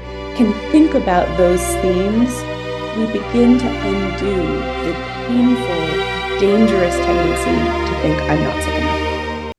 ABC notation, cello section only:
X:1
M:3/4
L:1/8
Q:1/4=57
K:Gphr
V:1 name="Cello section"
D2 F2 E2 | D2 C2 G2 | F3 E3 |]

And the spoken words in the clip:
can think about those themes we begin to undo the painful, dangerous tendency to think I'm not sick enough.